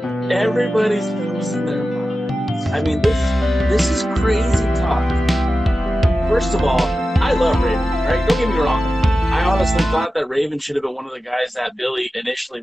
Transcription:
Already playing: analog synth pad B2, clean electric guitar A3 E4
0.03 clean electric guitar B2, grand piano B2, analog synth pad F3 G3 D4
0.07 soft synth lead B4
0.22 clean electric guitar G3
0.41 grand piano F3, clean electric guitar D4, soft synth lead D5
0.59 clean electric guitar F4
0.78 grand piano G3, clean electric guitar D4
0.97 clean electric guitar F4
1.16 clean electric guitar D4, soft synth lead B4
1.35 clean electric guitar G3
1.53 clean electric guitar B2, grand piano B3
1.72 clean electric guitar G3
1.91 clean electric guitar D4
2.10 clean electric guitar F4
2.29 clean electric guitar D4, soft synth lead G5, high tom
2.48 clean electric guitar F4, soft synth lead F5, mid tom
2.66 clean electric guitar D4, soft synth lead E5, mid tom
2.86 clean electric guitar G3, floor tom
3.04 sub bass C2, grand piano C4, clean electric guitar E4, analog synth pad G4 E5 G5 C6, kick, floor tom, crash
3.23 grand piano G3
3.41 clean electric guitar G3, grand piano B3, soft synth lead D5
3.60 grand piano G4, floor tom
3.79 clean electric guitar B3, grand piano E4, snare
3.97 grand piano G3
4.16 sub bass B1, grand piano B3, clean electric guitar E4, soft synth lead E5, floor tom
4.35 grand piano G3
4.54 grand piano E3, clean electric guitar E3, kick, floor tom
4.74 grand piano G3
4.90 sub bass C2, clean electric guitar B3, grand piano B3, soft synth lead G5
5.10 grand piano G4, floor tom
5.28 clean electric guitar G3, grand piano E4, soft synth lead G5, snare
5.47 grand piano G3, soft synth lead F5
5.66 sub bass E1, grand piano B3, clean electric guitar E4, soft synth lead E5, kick
5.86 grand piano G3
6.03 sub bass F1, clean electric guitar F3, grand piano F3, analog synth pad C5 A5 E6, kick, floor tom
6.22 grand piano C4
6.41 grand piano E3, clean electric guitar A3, soft synth lead F5
6.59 grand piano C5, floor tom
6.79 clean electric guitar C4, grand piano A4, snare
6.98 grand piano C4
7.16 sub bass E1, clean electric guitar E4, grand piano E4, soft synth lead A5, kick, floor tom
7.36 grand piano C4
7.54 sub bass F1, grand piano F3, clean electric guitar A3, soft synth lead B5, kick, floor tom
7.64 soft synth lead A5
7.72 grand piano C4, soft synth lead G5
7.83 soft synth lead A5
7.92 clean electric guitar C4, grand piano E4, soft synth lead E5
8.10 grand piano C5, floor tom
8.29 clean electric guitar A3, grand piano A4, soft synth lead C6, snare
8.48 grand piano C4, soft synth lead B5
8.66 sub bass G1, grand piano E4, clean electric guitar E4, soft synth lead A5
8.85 grand piano C4
9.03 sub bass A1, clean electric guitar A2 E4, grand piano A3, analog synth pad B4 E5 E6, kick, floor tom
9.22 grand piano E4
9.41 clean electric guitar A3, grand piano A4, soft synth lead G5
9.59 grand piano E5, floor tom
9.78 clean electric guitar B3, grand piano B4, soft synth lead C6, snare
9.96 grand piano E4, soft synth lead B5

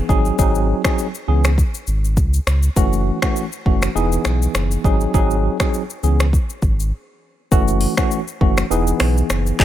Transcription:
0.09 sub bass G#1, tine electric piano F#3 C4 D#4 G#4, kick, shaker
0.25 shaker
0.38 sub bass G#1, tine electric piano F#3 C4 D#4 G#4, kick, shaker
0.55 shaker
0.84 tine electric piano F#3 C4 D#4 G#4, finger snap, kick, cross-stick, shaker
0.98 shaker
1.15 shaker
1.28 sub bass C#2, tine electric piano E3 B3 C#4 G#4
1.44 finger snap, cross-stick, shaker
1.58 kick, shaker
1.74 shaker
1.87 sub bass G#1, shaker
2.05 shaker
2.17 sub bass C#2, kick, shaker
2.34 shaker
2.47 sub bass C#2, finger snap, cross-stick, shaker
2.63 shaker
2.76 sub bass F#1, tine electric piano E3 A3 C#4 F#4, kick, shaker
2.93 shaker
3.22 tine electric piano E3 A3 C#4 F#4, finger snap, kick, cross-stick, shaker
3.36 shaker
3.52 shaker
3.65 sub bass F#1, tine electric piano E3 A3 C#4 F#4, kick
3.82 finger snap, cross-stick, shaker
3.95 sub bass E1, tine electric piano E3 B3 D#4 G#4, shaker
4.12 shaker
4.25 sub bass B1, finger snap, cross-stick, shaker
4.42 shaker
4.55 sub bass F#1, finger snap, cross-stick, shaker
4.71 shaker
4.84 sub bass G#1, tine electric piano F#3 C4 D#4 G#4, kick, shaker
5.00 shaker
5.14 sub bass G#1, tine electric piano F#3 C4 D#4 G#4, kick, shaker
5.31 shaker
5.60 tine electric piano F#3 C4 D#4 G#4, finger snap, kick, cross-stick, shaker
5.74 shaker
5.90 shaker
6.03 sub bass C#2, tine electric piano E3 B3 C#4 G#4, shaker
6.20 finger snap, cross-stick, shaker
6.33 kick, shaker
6.50 shaker
6.62 sub bass G#1, kick, shaker
6.80 shaker
7.51 sub bass F#1, tine electric piano E3 A3 C#4 F#4, kick, shaker
7.68 shaker
7.81 open hi-hat
7.97 tine electric piano E3 A3 C#4 F#4, finger snap, kick, cross-stick, shaker
8.11 shaker
8.28 shaker
8.41 sub bass F#1, tine electric piano E3 A3 C#4 F#4, kick
8.57 finger snap, cross-stick, shaker
8.70 sub bass E1, tine electric piano E3 B3 D#4 G#4, shaker
8.87 shaker
9.00 sub bass B1, finger snap, cross-stick, open hi-hat, shaker
9.17 shaker
9.30 sub bass F#1, finger snap, cross-stick, shaker
9.46 shaker
9.59 sub bass G#1, tine electric piano F#3 C4 D#4 G#4, kick, clap, shaker

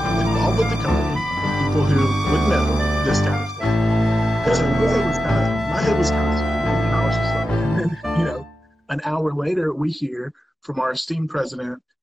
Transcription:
Already playing: bandoneon G5, violin section D6
0.03 grand piano A1 A2 D3 F3 A3 E4, double bass A1, string section F3 D4 E4
0.26 bandoneon A#5
0.34 bandoneon A5
0.61 bandoneon F5
0.87 grand piano D2 D3 F3 A3 E4, double bass D2, string section F3 D4 E4, bandoneon A5
1.16 double bass F1, bandoneon B5
1.23 grand piano E2
1.31 grand piano F2
1.37 grand piano F#2
1.42 double bass G1, grand piano G1 G2 D3 G3 B3, string section B3 D4 G4, violin section D6
1.46 grand piano G4
1.98 bandoneon C#6
2.24 double bass D2, grand piano D2 D3 G3 B3, string section B3 D4 G4
2.28 grand piano G4
2.51 bandoneon D6
2.79 bandoneon D5
3.08 double bass G1, grand piano G1 G2 D3 G3 B3 G4, string section B3 D4 G4
3.32 bandoneon F5
3.60 double bass A1, grand piano A1 A2 E3 A3 C#4, string section A3 C#4 G4, bandoneon E5, violin section A5
3.65 grand piano G4
4.45 double bass E1, grand piano E1 E2 E3 A3 C#4 G4, string section A3 C#4 G4
4.71 violin section C#6
5.00 violin section A5
5.27 double bass A1, grand piano A1 A2 E3 A3 C#4 G4, string section A3 C#4 G4, violin section G5
5.55 double bass C2, violin section A5
5.63 grand piano B1
5.70 grand piano C2
5.77 grand piano C#2 F3
5.82 double bass D2, grand piano D2 D3 A3 D4 A4, string section A3 D4 F4, violin section A5
6.40 violin section G5
6.63 double bass A1, grand piano A1 A2 F3 A3 D4, string section A3 D4 F4, violin section A5
6.68 grand piano A4
6.96 violin section G5
7.48 double bass A1, grand piano A1 A2 E3 A3 C#4 G4, string section A3 C#4 G4, violin section A5
8.04 double bass D2, grand piano D2 A3 D4 F4, string section A3 D4 F4, bandoneon D5, violin section A5

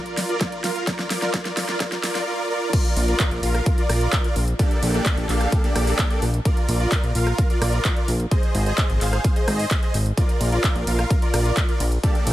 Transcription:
Already playing: supersaw synth F4 A#4 D5
0.06 closed hi-hat
0.17 snare, open hi-hat
0.29 supersaw synth F4 A#4 D5, closed hi-hat
0.41 kick, snare, closed hi-hat
0.52 closed hi-hat
0.64 supersaw synth F4 A#4 F5, snare, open hi-hat
0.76 closed hi-hat
0.87 supersaw synth F4 A#4 D5, kick, snare, closed hi-hat
0.99 snare, closed hi-hat
1.10 snare, open hi-hat
1.22 supersaw synth F4 A#4 D5, snare, closed hi-hat
1.34 supersaw synth F4 A#4 D5, kick, snare, closed hi-hat
1.45 snare, closed hi-hat
1.57 snare, open hi-hat
1.69 supersaw synth F4 A#4 D5, snare, closed hi-hat
1.80 supersaw synth F4 A#4 D5, kick, snare, closed hi-hat
1.92 snare, closed hi-hat
2.03 supersaw synth F4 A#4 D5, snare, open hi-hat
2.15 snare, open hi-hat
2.27 supersaw synth F4 A#4 D5
2.50 supersaw synth F4 A#4 D5
2.73 supersaw synth F4, kick, closed hi-hat, crash
2.85 closed hi-hat
2.97 analog synth bass A#1, open hi-hat
3.08 supersaw synth F4 A#4 D5, closed hi-hat
3.20 kick, clap, closed hi-hat
3.31 analog synth bass A#1, closed hi-hat
3.43 analog synth bass A#1, supersaw synth F4 A#4 F5, open hi-hat
3.55 cross-stick, closed hi-hat
3.66 kick, closed hi-hat
3.78 supersaw synth F4 A#4 D5, closed hi-hat
3.89 analog synth bass A#1, cross-stick, open hi-hat
4.01 closed hi-hat
4.13 kick, clap, closed hi-hat
4.24 supersaw synth F4 A#4 D5, closed hi-hat
4.36 analog synth bass A#1, open hi-hat
4.48 closed hi-hat
4.59 supersaw synth A#3 D4 G4 A4 D5, kick, closed hi-hat
4.71 closed hi-hat
4.83 analog synth bass A#1, open hi-hat
4.94 supersaw synth A#3 D4 G4 A4 D5, closed hi-hat
5.06 kick, clap, closed hi-hat
5.17 analog synth bass A#1, closed hi-hat
5.29 analog synth bass A#1, supersaw synth A#3 D4 G4 A4 F5, clap, open hi-hat
5.41 cross-stick, closed hi-hat
5.52 kick, closed hi-hat
5.64 supersaw synth A#3 D4 G4 A4 D5, closed hi-hat
5.76 analog synth bass A#1, cross-stick, open hi-hat
5.87 open hi-hat
5.99 kick, clap, closed hi-hat
6.10 supersaw synth A#3 D4 G4 A4 D5, closed hi-hat
6.22 analog synth bass A#1, open hi-hat
6.34 closed hi-hat
6.45 supersaw synth F4 A#4 D5, kick, closed hi-hat
6.57 closed hi-hat
6.69 analog synth bass A#1, open hi-hat
6.80 supersaw synth F4 A#4 D5, closed hi-hat
6.92 kick, clap, closed hi-hat
7.04 analog synth bass A#1, closed hi-hat
7.15 analog synth bass A#1, supersaw synth F4 A#4 F5, open hi-hat
7.27 cross-stick, closed hi-hat
7.38 kick, closed hi-hat
7.50 supersaw synth F4 A#4 D5, closed hi-hat
7.62 analog synth bass A#1, cross-stick, open hi-hat
7.73 closed hi-hat
7.85 kick, clap, closed hi-hat
7.96 supersaw synth F4 A#4 D5, closed hi-hat
8.08 analog synth bass A#1, open hi-hat
8.20 closed hi-hat
8.31 supersaw synth G#4 C5 D#5, kick, closed hi-hat
8.43 closed hi-hat
8.55 analog synth bass G#1, open hi-hat
8.66 supersaw synth G#4 C5 D#5, closed hi-hat
8.78 kick, clap, closed hi-hat
8.89 analog synth bass G#1, closed hi-hat
9.01 analog synth bass G#1, supersaw synth G#4 C5 F5, clap, open hi-hat
9.13 cross-stick, closed hi-hat
9.24 kick, closed hi-hat
9.36 supersaw synth G#4 C5 D#5, closed hi-hat
9.48 analog synth bass G#1, cross-stick, open hi-hat
9.59 open hi-hat
9.71 kick, clap, closed hi-hat
9.83 supersaw synth G#4 C5 D#5, closed hi-hat
9.94 analog synth bass G#1, open hi-hat
10.06 closed hi-hat
10.17 supersaw synth F4 A#4 D5, kick, closed hi-hat
10.29 closed hi-hat
10.41 analog synth bass A#1, open hi-hat, ride
10.52 supersaw synth F4 A#4 D5, closed hi-hat
10.64 kick, clap, closed hi-hat
10.76 analog synth bass A#1, closed hi-hat
10.87 analog synth bass A#1, supersaw synth F4 A#4 F5, open hi-hat, ride
10.99 cross-stick, closed hi-hat
11.10 kick, closed hi-hat
11.22 supersaw synth F4 A#4 D5, closed hi-hat
11.34 analog synth bass A#1, cross-stick, open hi-hat, ride
11.45 closed hi-hat
11.57 kick, clap, closed hi-hat
11.69 supersaw synth F4 A#4 D5, closed hi-hat
11.80 analog synth bass A#1, open hi-hat, ride
11.92 closed hi-hat
12.04 supersaw synth A#3 D4 G4 A4 D5, kick, closed hi-hat
12.15 closed hi-hat
12.27 analog synth bass A#1, open hi-hat, ride

